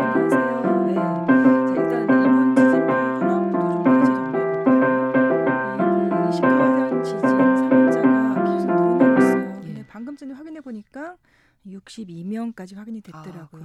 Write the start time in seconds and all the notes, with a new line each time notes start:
0.00 C3 C4 C5
0.15 E3 E4 G4
0.31 C3 C4 C5
0.64 G3 E4 F4
0.96 F3 E4 F4
1.28 C3 C4 C5
1.44 C3 C4 C5
1.76 E3 E4 G4
2.08 C3 C4 C5
2.24 C3 C4 C5
2.56 C3 C4 C5
2.73 E3 E4 G4
2.88 C3 C4 C5
3.21 G3 E4 F4
3.54 F3 E4 F4
3.85 C3 C4 C5
4.01 C3 C4 C5
4.33 E3 E4 G4
4.66 C3 C4 C5
4.81 C3 C4 C5
5.14 C3 C4 C5
5.30 E3 E4 G4
5.46 C3 C4 C5
5.79 G3 E4 F4
6.11 F3 E4 F4
6.43 C3 C4 C5
6.59 C3 C4 C5
6.91 E3 E4 G4
7.23 C3 C4 C5
7.39 C3 C4 C5
7.71 C3 C4 C5
7.87 E3 E4 G4
8.03 C3 C4 C5
8.36 G3 E4 F4
8.68 F3 E4 F4
9.00 C3 C4 C5
9.16 C3 G3 B3 C4 E4 G4